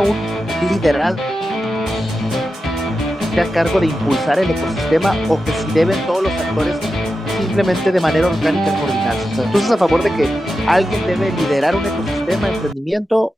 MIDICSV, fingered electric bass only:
0, 0, Header, 1, 3, 480
1, 0, Start_track
1, 0, Tempo, 452489
1, 45, Time_signature, 4, 2, 24, 8
1, 8205, Tempo, 458365
1, 13432, End_track
2, 0, Start_track
2, 0, Title_t, "Fingered electric bass"
2, 0, Program_c, 0, 33
2, 56, Note_on_c, 0, 33, 94
2, 387, Note_off_c, 0, 33, 0
2, 400, Note_on_c, 0, 33, 78
2, 505, Note_off_c, 0, 33, 0
2, 512, Note_on_c, 0, 40, 93
2, 743, Note_off_c, 0, 40, 0
2, 760, Note_on_c, 0, 33, 78
2, 876, Note_off_c, 0, 33, 0
2, 895, Note_on_c, 0, 38, 87
2, 1004, Note_off_c, 0, 38, 0
2, 1976, Note_on_c, 0, 33, 98
2, 2079, Note_off_c, 0, 33, 0
2, 2086, Note_on_c, 0, 33, 80
2, 2199, Note_off_c, 0, 33, 0
2, 2213, Note_on_c, 0, 33, 82
2, 2323, Note_off_c, 0, 33, 0
2, 2334, Note_on_c, 0, 33, 80
2, 2438, Note_off_c, 0, 33, 0
2, 2444, Note_on_c, 0, 36, 92
2, 2558, Note_off_c, 0, 36, 0
2, 2816, Note_on_c, 0, 40, 101
2, 3036, Note_off_c, 0, 40, 0
2, 3056, Note_on_c, 0, 33, 84
2, 3164, Note_off_c, 0, 33, 0
2, 3175, Note_on_c, 0, 38, 95
2, 3283, Note_off_c, 0, 38, 0
2, 3409, Note_on_c, 0, 33, 78
2, 3520, Note_off_c, 0, 33, 0
2, 3537, Note_on_c, 0, 33, 99
2, 3637, Note_off_c, 0, 33, 0
2, 3643, Note_on_c, 0, 33, 80
2, 3868, Note_off_c, 0, 33, 0
2, 3892, Note_on_c, 0, 33, 98
2, 3994, Note_off_c, 0, 33, 0
2, 4000, Note_on_c, 0, 33, 82
2, 4115, Note_off_c, 0, 33, 0
2, 4120, Note_on_c, 0, 33, 82
2, 4227, Note_off_c, 0, 33, 0
2, 4233, Note_on_c, 0, 33, 83
2, 4350, Note_off_c, 0, 33, 0
2, 4366, Note_on_c, 0, 36, 102
2, 4477, Note_off_c, 0, 36, 0
2, 4730, Note_on_c, 0, 40, 103
2, 4950, Note_off_c, 0, 40, 0
2, 4955, Note_on_c, 0, 33, 84
2, 5070, Note_off_c, 0, 33, 0
2, 5082, Note_on_c, 0, 38, 99
2, 5180, Note_off_c, 0, 38, 0
2, 5321, Note_on_c, 0, 33, 81
2, 5430, Note_off_c, 0, 33, 0
2, 5437, Note_on_c, 0, 33, 104
2, 5529, Note_off_c, 0, 33, 0
2, 5536, Note_on_c, 0, 33, 79
2, 5771, Note_off_c, 0, 33, 0
2, 5796, Note_on_c, 0, 33, 99
2, 5903, Note_off_c, 0, 33, 0
2, 5909, Note_on_c, 0, 33, 84
2, 6027, Note_off_c, 0, 33, 0
2, 6038, Note_on_c, 0, 33, 86
2, 6142, Note_off_c, 0, 33, 0
2, 6148, Note_on_c, 0, 33, 85
2, 6266, Note_off_c, 0, 33, 0
2, 6283, Note_on_c, 0, 36, 95
2, 6394, Note_off_c, 0, 36, 0
2, 6636, Note_on_c, 0, 40, 106
2, 6862, Note_off_c, 0, 40, 0
2, 6886, Note_on_c, 0, 33, 83
2, 6991, Note_off_c, 0, 33, 0
2, 6997, Note_on_c, 0, 38, 92
2, 7111, Note_off_c, 0, 38, 0
2, 7242, Note_on_c, 0, 33, 84
2, 7354, Note_off_c, 0, 33, 0
2, 7362, Note_on_c, 0, 33, 101
2, 7474, Note_off_c, 0, 33, 0
2, 7489, Note_on_c, 0, 33, 80
2, 7710, Note_off_c, 0, 33, 0
2, 7734, Note_on_c, 0, 33, 102
2, 7841, Note_off_c, 0, 33, 0
2, 7855, Note_on_c, 0, 33, 82
2, 7962, Note_off_c, 0, 33, 0
2, 7971, Note_on_c, 0, 33, 81
2, 8080, Note_off_c, 0, 33, 0
2, 8089, Note_on_c, 0, 33, 82
2, 8199, Note_off_c, 0, 33, 0
2, 8209, Note_on_c, 0, 36, 99
2, 8318, Note_off_c, 0, 36, 0
2, 8546, Note_on_c, 0, 40, 100
2, 8776, Note_off_c, 0, 40, 0
2, 8787, Note_on_c, 0, 33, 85
2, 8901, Note_off_c, 0, 33, 0
2, 8907, Note_on_c, 0, 38, 94
2, 9025, Note_off_c, 0, 38, 0
2, 9029, Note_on_c, 0, 43, 100
2, 9257, Note_off_c, 0, 43, 0
2, 9268, Note_on_c, 0, 38, 96
2, 9384, Note_off_c, 0, 38, 0
2, 9396, Note_on_c, 0, 43, 88
2, 9620, Note_off_c, 0, 43, 0
2, 9636, Note_on_c, 0, 33, 94
2, 9739, Note_off_c, 0, 33, 0
2, 9745, Note_on_c, 0, 33, 74
2, 9846, Note_off_c, 0, 33, 0
2, 9852, Note_on_c, 0, 33, 80
2, 9962, Note_off_c, 0, 33, 0
2, 9968, Note_on_c, 0, 33, 81
2, 10085, Note_off_c, 0, 33, 0
2, 10092, Note_on_c, 0, 36, 94
2, 10211, Note_off_c, 0, 36, 0
2, 10473, Note_on_c, 0, 40, 100
2, 10683, Note_off_c, 0, 40, 0
2, 10690, Note_on_c, 0, 33, 83
2, 10814, Note_off_c, 0, 33, 0
2, 10823, Note_on_c, 0, 38, 87
2, 10941, Note_off_c, 0, 38, 0
2, 11061, Note_on_c, 0, 33, 81
2, 11180, Note_off_c, 0, 33, 0
2, 11186, Note_on_c, 0, 33, 94
2, 11293, Note_off_c, 0, 33, 0
2, 11300, Note_on_c, 0, 33, 79
2, 11532, Note_off_c, 0, 33, 0
2, 11547, Note_on_c, 0, 33, 99
2, 11664, Note_off_c, 0, 33, 0
2, 11676, Note_on_c, 0, 33, 78
2, 11789, Note_off_c, 0, 33, 0
2, 11798, Note_on_c, 0, 33, 78
2, 11910, Note_off_c, 0, 33, 0
2, 11916, Note_on_c, 0, 33, 82
2, 12023, Note_off_c, 0, 33, 0
2, 12029, Note_on_c, 0, 36, 96
2, 12146, Note_off_c, 0, 36, 0
2, 12390, Note_on_c, 0, 40, 98
2, 12619, Note_off_c, 0, 40, 0
2, 12637, Note_on_c, 0, 33, 87
2, 12747, Note_off_c, 0, 33, 0
2, 12754, Note_on_c, 0, 38, 95
2, 12870, Note_off_c, 0, 38, 0
2, 12993, Note_on_c, 0, 33, 79
2, 13105, Note_off_c, 0, 33, 0
2, 13112, Note_on_c, 0, 33, 103
2, 13225, Note_off_c, 0, 33, 0
2, 13231, Note_on_c, 0, 33, 75
2, 13432, Note_off_c, 0, 33, 0
2, 13432, End_track
3, 0, Start_track
3, 0, Title_t, "Muted fingered electric bass strokes"
3, 2573, Note_on_c, 9, 29, 40
3, 2679, Note_off_c, 9, 29, 0
3, 3292, Note_on_c, 9, 29, 43
3, 3398, Note_off_c, 9, 29, 0
3, 4495, Note_on_c, 9, 29, 41
3, 4601, Note_off_c, 9, 29, 0
3, 5186, Note_on_c, 9, 29, 45
3, 5293, Note_off_c, 9, 29, 0
3, 6402, Note_on_c, 9, 29, 42
3, 6508, Note_off_c, 9, 29, 0
3, 7124, Note_on_c, 9, 29, 45
3, 7230, Note_off_c, 9, 29, 0
3, 8328, Note_on_c, 9, 29, 41
3, 8433, Note_off_c, 9, 29, 0
3, 10217, Note_on_c, 9, 29, 39
3, 10322, Note_off_c, 9, 29, 0
3, 10946, Note_on_c, 9, 29, 45
3, 11051, Note_off_c, 9, 29, 0
3, 12159, Note_on_c, 9, 29, 39
3, 12263, Note_off_c, 9, 29, 0
3, 12883, Note_on_c, 9, 29, 41
3, 12988, Note_off_c, 9, 29, 0
3, 13432, End_track
0, 0, End_of_file